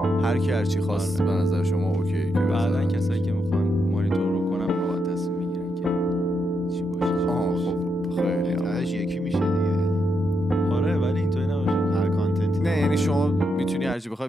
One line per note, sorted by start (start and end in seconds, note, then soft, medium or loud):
0.00 0.93 G2 medium
0.00 0.93 F3 medium
0.00 0.94 B3 medium
0.00 0.94 D4 medium
0.00 0.94 E4 medium
0.00 0.19 E5 soft
0.00 0.18 C6 medium
0.04 0.94 A4 medium
1.19 2.10 G2 medium
1.19 2.10 F3 medium
1.19 2.10 B3 medium
1.19 2.10 D4 medium
1.19 2.10 E4 medium
1.19 2.10 A4 medium
2.35 3.26 G2 medium
2.35 3.26 F3 medium
2.35 3.26 B3 medium
2.35 3.26 D4 medium
2.35 3.26 E4 medium
2.35 3.27 B4 medium
3.52 4.11 G2 medium
3.52 4.11 F3 medium
3.52 4.11 B3 medium
3.52 4.11 D4 medium
3.52 4.11 E4 medium
3.52 4.12 G4 medium
4.10 4.58 F#3 medium
4.10 4.58 C#4 medium
4.10 4.59 D#4 medium
4.10 4.59 F4 medium
4.10 4.59 A#4 loud
4.67 5.58 F3 medium
4.67 5.59 C4 medium
4.67 5.59 D4 medium
4.67 5.59 E4 medium
4.67 5.59 A4 medium
5.84 6.75 F3 medium
5.84 6.75 C4 medium
5.84 6.75 D4 medium
5.84 6.76 E4 medium
5.84 6.76 A4 medium
7.01 7.91 F3 medium
7.01 7.91 C4 medium
7.01 7.91 D4 medium
7.01 7.92 E4 medium
7.01 7.92 A4 loud
8.17 9.08 F3 medium
8.17 9.08 C4 medium
8.17 9.08 D4 medium
8.17 9.08 E4 medium
8.17 9.08 C5 medium
9.34 10.24 G2 medium
9.34 10.24 F3 medium
9.34 10.24 B3 medium
9.34 10.24 D4 medium
9.34 10.24 E4 medium
9.34 9.42 G4 medium
9.41 10.28 A4 loud
10.50 11.40 G2 medium
10.50 11.40 F3 medium
10.50 11.40 B3 medium
10.50 11.41 D4 medium
10.50 11.41 E4 medium
10.50 11.41 A4 medium
11.67 12.56 G2 medium
11.67 12.56 F3 medium
11.67 12.57 B3 medium
11.67 12.57 D4 medium
11.67 12.57 E4 medium
11.67 12.57 A4 loud
12.82 13.40 G2 medium
12.82 13.40 F3 medium
12.82 13.41 B3 medium
12.82 13.41 D4 medium
12.82 13.41 E4 medium
12.82 13.41 A4 medium
13.40 13.88 F#3 loud
13.40 13.88 C#4 medium
13.40 13.88 D#4 medium
13.40 13.88 F4 loud
13.40 13.89 A#4 loud